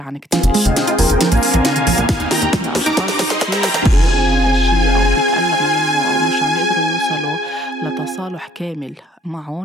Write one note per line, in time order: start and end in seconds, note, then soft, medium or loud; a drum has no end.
0.32 0.40 F3 medium
0.32 2.07 C4 medium
0.32 1.20 F4 medium
0.32 1.20 G#4 medium
0.32 0.62 F5 medium
0.32 0.62 G#5 loud
0.32 snare soft
0.32 closed hi-hat loud
0.32 riser medium
0.43 0.50 F1 medium
0.43 closed hi-hat soft
0.54 0.60 G#3 loud
0.54 open hi-hat loud
0.65 0.72 F1 medium
0.65 0.69 C4 medium
0.65 0.95 D#5 medium
0.65 0.95 G5 medium
0.65 closed hi-hat medium
0.65 mid tom medium
0.76 snare medium
0.76 closed hi-hat loud
0.87 0.95 F4 loud
0.87 closed hi-hat medium
0.98 1.05 F1 loud
0.98 1.06 F3 medium
0.98 1.28 A#4 medium
0.98 1.28 G5 loud
0.98 open hi-hat loud
1.10 1.16 F1 medium
1.10 closed hi-hat medium
1.21 1.26 F3 loud
1.21 2.08 D4 medium
1.21 2.08 A#4 medium
1.21 snare medium
1.21 closed hi-hat loud
1.31 1.38 A#1 medium
1.31 1.35 A#3 medium
1.31 1.61 F5 medium
1.31 1.61 G#5 medium
1.31 closed hi-hat medium
1.43 open hi-hat loud
1.54 1.60 A#1 medium
1.54 1.62 C4 loud
1.54 closed hi-hat medium
1.65 1.73 D3 medium
1.65 2.04 F5 medium
1.65 2.04 G#5 loud
1.65 snare medium
1.65 closed hi-hat medium
1.76 closed hi-hat medium
1.76 mid tom medium
1.87 1.93 A#1 loud
1.87 1.92 F3 loud
1.87 open hi-hat loud
1.98 2.04 A#1 medium
1.98 2.01 A#3 medium
1.98 closed hi-hat medium
1.98 mid tom medium
2.09 2.96 A#3 medium
2.09 3.84 D#4 medium
2.09 3.84 G4 medium
2.09 2.29 F5 medium
2.09 2.29 G#5 medium
2.09 kick loud
2.09 snare medium
2.09 closed hi-hat medium
2.20 2.27 D#2 medium
2.20 2.28 D#4 loud
2.20 closed hi-hat soft
2.31 2.39 D#3 medium
2.31 2.51 G5 medium
2.31 2.51 A#5 medium
2.31 snare medium
2.31 open hi-hat loud
2.42 2.49 D#2 medium
2.42 closed hi-hat medium
2.42 mid tom medium
2.53 2.58 G3 loud
2.53 kick loud
2.53 snare medium
2.53 closed hi-hat medium
2.64 2.67 A#3 medium
2.64 closed hi-hat medium
2.75 2.82 D#2 loud
2.75 snare medium
2.75 open hi-hat loud
2.86 2.93 D#2 medium
2.86 2.94 D#4 loud
2.86 3.06 A#5 medium
2.86 3.06 D6 medium
2.86 closed hi-hat medium
2.97 3.85 C3 medium
2.97 3.05 D3 medium
2.97 3.84 C4 medium
2.97 3.85 D4 medium
2.97 kick loud
2.97 snare loud
2.97 closed hi-hat loud
3.08 3.15 C2 medium
3.08 3.28 A#5 medium
3.08 3.28 D6 medium
3.08 snare medium
3.08 closed hi-hat medium
3.19 3.24 D#3 loud
3.19 kick medium
3.19 snare loud
3.19 open hi-hat loud
3.30 3.37 C2 medium
3.30 3.33 G3 medium
3.30 3.50 D#5 medium
3.30 3.50 C6 loud
3.30 snare medium
3.30 closed hi-hat medium
3.41 kick loud
3.41 snare loud
3.41 closed hi-hat loud
3.52 3.60 C4 loud
3.52 3.82 G5 medium
3.52 3.82 A#5 medium
3.52 snare medium
3.52 closed hi-hat medium
3.63 3.70 C2 medium
3.63 3.71 D3 medium
3.63 snare loud
3.63 open hi-hat loud
3.74 3.81 C2 medium
3.74 snare loud
3.74 closed hi-hat medium
3.85 5.14 F1 loud
3.85 4.06 F3 medium
3.85 8.14 C4 medium
3.85 8.14 F4 medium
3.85 8.14 G#4 loud
3.85 8.14 G#5 loud
3.85 kick loud
3.85 crash medium